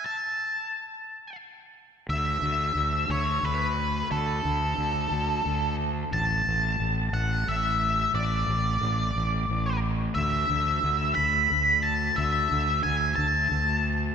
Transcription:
X:1
M:6/8
L:1/8
Q:3/8=59
K:Dlyd
V:1 name="Lead electric guitar"
a4 z2 | e3 c B2 | A4- A z | a3 f e2 |
d4- d z | e3 b2 a | e2 g a2 z |]
V:2 name="Fingered electric bass" clef=bass
z6 | D,, D,, D,, D,, D,,2 | D,, D,, D,, D,, D,,2 | A,,, A,,, A,,, A,,, A,,,2 |
A,,, A,,, A,,, A,,, A,,,2 | D,, D,, D,, D,, D,,2 | D,, D,, D,, D,, D,,2 |]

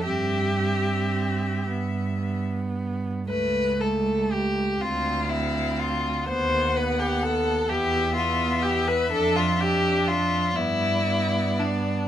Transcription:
X:1
M:6/8
L:1/16
Q:3/8=40
K:Gmix
V:1 name="Violin"
e8- e z3 | z6 f6 | ^f6 e6- | e6 d6 |]
V:2 name="Violin"
G6 z6 | B2 A2 G2 F2 E2 F2 | c2 B G A2 G2 F2 G B | A F G2 F2 E4 D2 |]
V:3 name="Viola"
C2 C4 B,2 B,4 | A,2 A,4 C2 C4 | B,2 B,4 B,2 B,4 | D2 D4 B,2 B,4 |]
V:4 name="Cello" clef=bass
G,,6 G,,6 | ^C,,6 D,,6 | ^D,,6 E,,6 | F,,6 G,,6 |]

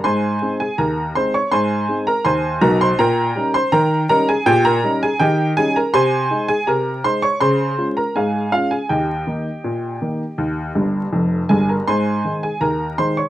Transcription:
X:1
M:2/4
L:1/16
Q:1/4=81
K:Ab
V:1 name="Upright piano"
[cac']3 [Aa] [Bb]2 [cc'] [dd'] | [cac']3 [Bb] [cac']2 [Bb] [cc'] | [Bgb]3 [cc'] [Bgb]2 [Bb] [Aa] | [Gg] [Bb]2 [Aa] [Geg]2 [Aa] [Bb] |
[cac']3 [Aa] [Bb]2 [cc'] [dd'] | [cc']3 [Bb] [Afa]2 [Ff] [Aa] | [Geg]8- | [Geg]4 z2 [Aa] [Bb] |
[cac']3 [Aa] [Bb]2 [cc'] [dd'] |]
V:2 name="Upright piano" clef=bass
A,,2 [A,CE]2 E,,2 [A,CE]2 | A,,2 [A,CE]2 E,,2 [_C,,_C,]2 | B,,2 [G,DE]2 E,2 [G,DE]2 | B,,2 [G,DE]2 E,2 [G,DE]2 |
C,2 [A,E]2 C,2 [A,E]2 | D,2 [A,DF]2 A,,2 [A,D]2 | E,,2 [E,B,E]2 B,,2 [E,B,E]2 | E,,2 [G,,,G,,]2 [F,,,F,,]2 [G,,,G,,]2 |
A,,2 [E,A,E]2 E,,2 [E,A,E]2 |]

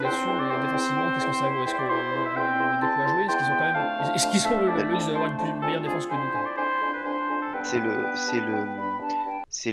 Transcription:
X:1
M:4/4
L:1/16
Q:1/4=127
K:C
V:1 name="Flute"
g2 g2 g2 g2 g2 g2 g2 g2 | [K:Ddor] c'2 c'2 c'2 c'2 c'2 c'2 c'2 c'2 | a2 a2 a2 a2 a2 a2 a2 a2 | _a2 a2 a2 a2 a2 a2 a2 a2 |
g2 g2 g2 a2 g2 b2 a2 g2 |]
V:2 name="Oboe"
c3 d c8- c2 c d | [K:Ddor] c3 e g4 a4 g4 | f6 e2 d4 c2 z2 | A2 _A2 c3 d c3 B c3 =A |
B12 z4 |]
V:3 name="French horn"
E2 E2 E2 E2 E2 E2 E2 E2 | [K:Ddor] E2 E2 E2 E2 E2 E2 E2 E2 | D2 D2 D2 D2 D2 D2 D2 D2 | D2 D2 D2 D2 D2 D2 D2 D2 |
D2 D2 D2 D2 D2 D2 D2 D2 |]
V:4 name="Clarinet"
C12 E4 | [K:Ddor] E4 C6 z2 B,4 | A,16 | F4 E8 D4 |
B,12- B,2 z2 |]
V:5 name="Bassoon" clef=bass
E,,2 E,,2 E,,2 E,,2 E,,2 E,,2 E,,2 E,,2 | [K:Ddor] E,,2 E,,2 E,,2 E,,2 E,,2 E,,2 E,,2 E,,2 | F,,2 F,,2 F,,2 F,,2 F,,2 F,,2 F,,2 F,,2 | F,,2 F,,2 F,,2 F,,2 F,,2 F,,2 F,,2 F,,2 |
G,,2 G,,2 G,,2 G,,2 G,,2 G,,2 G,,2 G,,2 |]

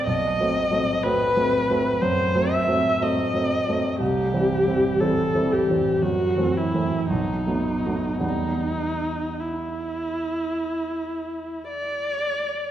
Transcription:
X:1
M:4/4
L:1/8
Q:1/4=58
K:Bphr
V:1 name="Viola"
^d2 B2 c e d2 | G2 A G F E ^D2 | ^D2 E4 =d2 |]
V:2 name="Grand piano"
(3B,,, [F,A,C] [F,A,C] (3[F,A,C] [F,A,C] [F,A,C] (3F,, [F,A,C] [F,A,C] (3[F,A,C] [F,A,C] [F,A,C] | (3C,, [E,G,C] [E,G,C] (3[E,G,C] [E,G,C] [E,G,C] (3F,, [E,A,C] [E,A,C] (3B,,, [F,A,B,] [F,A,B,] | [E,,G,B,]8 |]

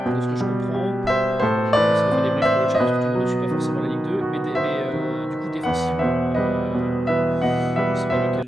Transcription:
X:1
M:4/4
L:1/8
Q:1/4=86
K:Bphr
V:1 name="Grand piano"
z3 [ce] [Ac] [Bd]2 [ce] | [B^d]4- [Bd] [ce]3 | [K:Em] [Bf] [ce] [B^d]2 [Be] [df] [Be] [ce] |]
V:2 name="Grand piano" clef=bass
B,, G, G2 A,, E, C2 | B,, F, ^D,2 F2 D,2 | [K:Em] E,, B,, G, B,, E, B,, G, B,, |]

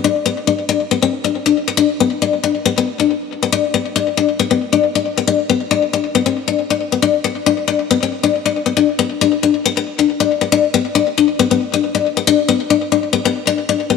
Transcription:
X:1
M:4/4
L:1/16
Q:"Swing 16ths" 1/4=137
K:Bphr
V:1 name="Steel-string acoustic guitar"
D2 B,2 D2 D2 B, C2 D2 D2 B, | D2 B,2 D2 D2 B, B,2 D2 z2 B, | D2 B,2 D2 D2 B, B,2 D2 D2 B, | D2 B,2 D2 D2 B, C2 D2 D2 B, |
D2 B,2 D2 D2 B, C2 D2 D2 B, | D2 B,2 D2 D2 B, B,2 D2 D2 B, | D2 B,2 D2 D2 B, B,2 D2 D2 B, | D2 B,2 D2 D2 B, B,2 D2 D2 B, |]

